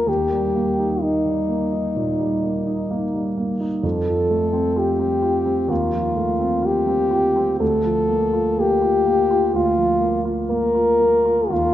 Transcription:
Already playing: F3 A#3 F4
0.07 D#2 G4
0.31 G3
0.55 A#3
0.79 D#4
1.01 A#3 D#4
1.25 G3
1.49 A#3
1.73 D#4
1.96 A#2
2.19 G3
2.43 A#3
2.67 D#4
2.91 A#3
3.14 G3
3.38 A#3
3.60 D#4
3.83 F2 A4
4.07 F3
4.30 A3
4.53 C4
4.76 F4 G4
4.99 C4
5.22 F4
5.46 C4
5.68 D#2 F4
5.92 F3
6.15 A3
6.39 C4
6.62 F4 G4
6.87 C4
7.11 F4
7.36 C4
7.60 D2 A4
7.84 F3
8.09 A#3
8.33 F4
8.58 A#3 G4
8.82 F4
9.06 A#3
9.31 F4
9.54 D2 F4
9.77 F3
10.01 A#3
10.25 F4
10.50 A#3 A#4
10.75 F4
11.00 A#3
11.25 F4
11.50 D#2 F4

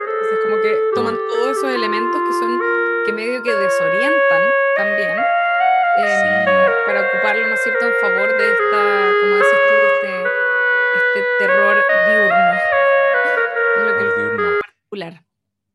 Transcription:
0.07 A4
0.92 G4
1.34 A4
1.56 G4
1.76 F4
2.61 A#4
3.48 C#5
4.77 D#5
5.18 F5
5.60 F#5
5.83 F5
6.03 D#5
6.46 C#5
6.68 A#4
6.90 C5
7.75 A#4
8.18 C5
8.40 A#4
8.59 G#4
9.41 C#5
10.25 B4
11.49 C#5
11.89 D#5
12.31 F5
12.52 D#5
12.72 C#5
13.14 B4
13.36 A#4
13.56 A#4
14.38 G#4

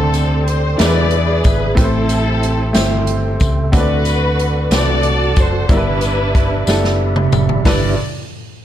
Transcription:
Already playing: D2 D3 A3 C4 D4 G4 A4 C5 D5 G5 C6
0.14 closed hi-hat, tambourine
0.48 C5, closed hi-hat
0.77 E2 E3 G#3 B3 D4 E4 G#4 A#4 D5 E5 B5, snare, closed hi-hat, tambourine
0.81 G#4 B4
1.11 closed hi-hat
1.44 G#1 B4, kick, closed hi-hat, tambourine
1.75 A1 A2 A3 C4 E4 G4 A4 B4 G5, kick, closed hi-hat, tambourine
1.80 C4 E4 C5
2.09 closed hi-hat, tambourine
2.43 closed hi-hat
2.73 G1 A3 C4 E4 G4 C5, snare, closed hi-hat, tambourine
3.07 closed hi-hat
3.40 C#2, kick, closed hi-hat, tambourine
3.72 D2 D3 A3 C4 D4 F#4 B4 D5 F#5, kick, closed hi-hat, tambourine
3.80 D5
4.05 closed hi-hat, tambourine
4.39 closed hi-hat
4.71 C2 A3 C4 D4 F#4 A4 B4 D5, snare, closed hi-hat, tambourine
5.03 closed hi-hat
5.36 F#1, kick, closed hi-hat, tambourine
5.41 C5
5.69 G1 G2 G3 B3 D4 E4 G4 A#4 B4 E5 B5, kick, closed hi-hat, tambourine
5.77 B4
6.01 closed hi-hat, tambourine
6.35 kick, closed hi-hat
6.67 F#1 G3 B3 D4 E4 A4, snare, tambourine
6.84 snare
7.16 mid tom
7.32 F#1, mid tom, tambourine
7.49 floor tom
7.64 G1 G2 G3 D4 E4 G4 B4 D5 E5, kick, snare, open hi-hat, tambourine

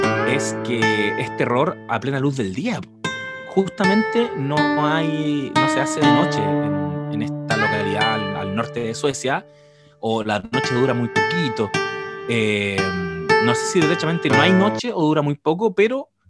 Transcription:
Already playing: D#4 G4
0.03 A2 G4
0.26 A4
0.82 A4
3.04 C5
3.84 A4
4.28 G4
4.57 D4
5.56 D#4
6.02 D3 D4
7.51 A4
8.01 D5
10.54 A4
10.64 G4
11.16 A4
11.74 G4
12.78 G4
13.29 A4
13.82 G4
14.30 A2 A4

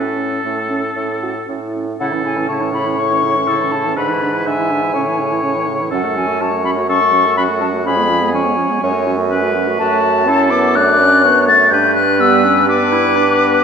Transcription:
Already playing: A2 C#4 A4
0.18 C#4
0.45 A2 A3 C#4
0.70 C#4
0.97 A2 C#4 A4
1.23 C#4 F#4
1.48 A2 C#4 E4
1.75 C#4
2.00 A2 C#3 E4 A4 F#5
2.12 E3 C#4
2.24 C#3 E4 G#5
2.37 E3 C#4
2.48 C#3 E4 C#5 A5
2.62 E3 C#4
2.73 C#3 E4 B5
2.85 E3 C#4
2.98 C#3 E4 C#6
3.10 E3 C#4
3.23 C#3 E4
3.35 E3 C#4
3.47 C#3 E4 A4
3.59 E3 C#4
3.72 C#3 E4 A5
3.85 E3 C#4
3.96 G#2 D3 D4 B4 B5
4.09 E3 E4
4.22 D3 D4
4.33 E3 E4
4.46 D3 D4 E5 G#5
4.58 E3 E4
4.70 D3 D4
4.81 E3 E4
4.94 A2 C#3 C#4 C#5
5.06 E3 E4
5.19 C#3 C#4
5.31 E3 E4
5.42 C#3 C#4
5.55 E3 E4
5.67 C#3 C#4
5.80 E3 E4
5.91 F#2 F#3 C#4 A4 F#5
6.04 A3 F#4
6.16 F#3 C#4 G#5
6.28 A3 F#4
6.40 F#3 C#4 C#5 A5
6.51 A3 F#4
6.64 F#3 C#4 B5
6.77 A3 F#4
6.88 F#3 C#4 A4 C#6
7.01 A3 F#4
7.13 F#3 C#4
7.26 A3 F#4
7.37 F#3 C#4 F#4 B5
7.49 A3 F#4
7.60 F#3 C#4 A5
7.73 A3 F#4
7.85 F2 F3 C#4 G#4 B5
7.97 G#3 B3
8.09 F3 C#4
8.22 G#3 B3
8.33 F3 C#4 C#5 G#5
8.45 G#3 B3
8.57 F3 C#4
8.70 G#3 B3
8.81 F#2 F#3 C#4 C#5
8.93 A3 F#4
9.05 F#3 C#4
9.17 A3 F#4
9.30 F#3 C#4 B4
9.41 A3 F#4
9.55 F#3 C#4
9.67 A3 F#4
9.79 F#2 A3 F#4 A5
10.27 C#4 E4 A4
10.50 B3 D6
10.75 A3 D4 D5 F#6
11.00 C#4
11.24 B3 C#5
11.48 A3 A6
11.71 G2 D4 B4 G6
11.95 F#6
12.20 G3 B3 E6
12.45 C#4
12.68 B3 D4 B4 D6
12.93 E4
13.16 B3 D4

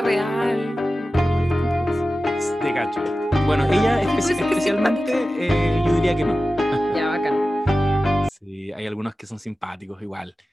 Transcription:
Already playing: D3 B3 G4
0.04 B3 D4 G4
0.41 B3 D4 G4
0.77 B3 D4 G4
1.14 F1 G#3 D#4 F4
1.18 F4
1.50 G#3 D#4 F4
1.87 G#3 D#4 F4
2.24 G#3 D#4 F4 G#4
2.60 G#3 D#4 F4
2.96 G#3 D#4 F4
3.32 G1 C4 D4 D#4 G4
3.69 C4 D4 D#4 G4
4.05 C4 D4 D#4 F4
4.41 C4 D4 D#4
4.77 C4 D4 D#4
5.13 C4 D4 D#4
5.49 G#1 G#3 C4 D#4 F4
5.85 G#3 C4 D#4
6.22 G#3 C4 D#4
6.58 G#3 C4 D#4 G#4
6.94 G#3 C4 D#4
7.30 G#3 C4 D#4
7.66 G1 G3 B3 D4 G4
8.04 G3 B3 D4 F4

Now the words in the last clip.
real, como que me molesta un poco eso. Te cacho. Bueno, Pero ella si espe- es especialmente, eh, yo diría que no. Ya, bacán. Sí, hay algunos que son simpáticos igual.